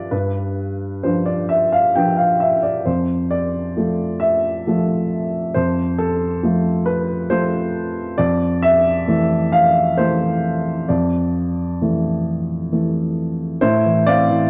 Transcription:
Already playing: F3 D4 B4 D5 F5
0.11 G2 B4
1.03 F3 D4 B4 C5
1.26 D5
1.49 E5
1.72 F5
1.95 F3 D4 B4 G5
2.17 F5
2.40 E5
2.63 D5
2.85 F2 C5
3.31 D5
3.77 F3 A3 A4
4.20 E5
4.67 F3 A3 A4
5.54 F2 C5
5.98 A4
6.43 F3 A3 A4
6.86 B4
7.30 F3 A3 A4 C5
8.18 F2 D5
8.62 E5
9.08 E3 A3 A4
9.52 F5
9.97 E3 A3 A4 C5
10.89 F2 D5
11.81 E3 A3 A4
12.72 E3 A3 A4
13.61 A2 E4 C5
13.86 E3
14.07 C4 D5 F5
14.30 E3

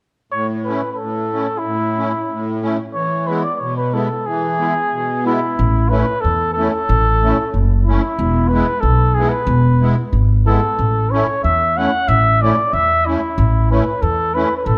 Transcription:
0.31 A2 C#5
0.65 A3 C#4 E4 B4
0.92 A4 B4
0.99 A2
1.32 A3 C#4 E4
1.58 E4
1.65 A2
1.98 A3 C#4 E4
2.31 A2
2.62 A3 C#4 E4
2.94 E3 C#5
3.27 G#3 B3 E4 B4
3.43 D5
3.56 C#5 D5
3.61 B2
3.77 B4
3.93 G#3 B3 E4 A4
4.26 E3 G#4
4.58 G#3 B3 E4
4.92 B2
5.25 G#3 B3 E4
5.59 A1
5.89 A3 C#4 E4 B4
6.21 E2 A4
6.53 A4
6.57 A3 C#4 E4
6.70 A4
6.89 A1
7.23 A3 C#4 E4
7.54 F#1
7.85 A3 C#4 E4
8.19 E1
8.48 B4
8.53 G#3 B3 E4
8.80 B1 A4
9.14 G#3 G#4
9.19 B3 E4
9.29 B4
9.47 E1
9.81 G#3 B3 E4
10.13 G#1
10.46 G#3 B3 E4 A4
10.79 A1
11.10 A3 C#4 E4 C#5
11.44 E2 E5
11.77 A3 C#4 E4 F#5
12.08 A1 E5
12.41 A3 C#4 E4 D5
12.73 E2 E5
13.06 A3 C#4 E4
13.38 A1
13.71 A3 C#4 E4 B4
14.02 E2 A4
14.34 A3 C#4 E4 B4
14.57 B4
14.66 A1 A4

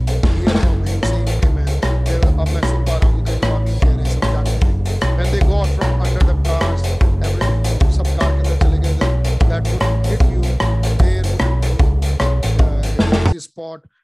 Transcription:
Already playing: B1
0.07 closed hi-hat
0.23 F1, kick, snare
0.47 snare
0.55 snare
0.63 F#1, kick, closed hi-hat
0.86 closed hi-hat
1.03 A1, cross-stick, closed hi-hat
1.27 closed hi-hat
1.42 C#2, kick, closed hi-hat
1.67 closed hi-hat
1.82 B1, cross-stick, closed hi-hat
2.06 closed hi-hat
2.23 D2, kick, closed hi-hat
2.46 closed hi-hat
2.63 B1, cross-stick, closed hi-hat
2.86 closed hi-hat
3.02 A1, kick, closed hi-hat
3.26 closed hi-hat
3.42 A1, cross-stick, closed hi-hat
3.66 open hi-hat
3.82 B1, kick, closed hi-hat
4.05 closed hi-hat
4.22 A1, cross-stick, closed hi-hat
4.46 closed hi-hat
4.61 F#1, kick, closed hi-hat
4.85 closed hi-hat
5.01 B1, cross-stick, closed hi-hat
5.24 closed hi-hat
5.41 C#2, kick, closed hi-hat
5.64 closed hi-hat
5.81 B1, cross-stick, closed hi-hat
6.04 closed hi-hat
6.20 C#2, kick, closed hi-hat
6.45 closed hi-hat
6.61 F1, cross-stick, closed hi-hat
6.84 closed hi-hat
7.01 F#1, kick, closed hi-hat
7.24 closed hi-hat
7.41 A1, cross-stick, closed hi-hat
7.64 closed hi-hat
7.80 C#2, kick, closed hi-hat
8.05 closed hi-hat
8.20 C#2, cross-stick, closed hi-hat
8.44 closed hi-hat
8.61 D2, kick, closed hi-hat
8.84 closed hi-hat
9.01 B1, cross-stick, closed hi-hat
9.24 closed hi-hat
9.40 A1, kick, closed hi-hat
9.65 closed hi-hat
9.80 A1, cross-stick, closed hi-hat
10.04 closed hi-hat
10.20 B1, kick, closed hi-hat
10.43 closed hi-hat
10.60 A1, cross-stick, closed hi-hat
10.83 closed hi-hat
10.99 F#1, kick, closed hi-hat
11.24 closed hi-hat
11.39 B1, cross-stick, closed hi-hat
11.62 closed hi-hat
11.79 C#2, kick, closed hi-hat
12.02 closed hi-hat
12.20 B1, cross-stick, closed hi-hat
12.43 A1, closed hi-hat
12.59 G#1, kick, closed hi-hat
12.83 closed hi-hat
12.99 F1, snare
13.12 snare
13.26 floor tom

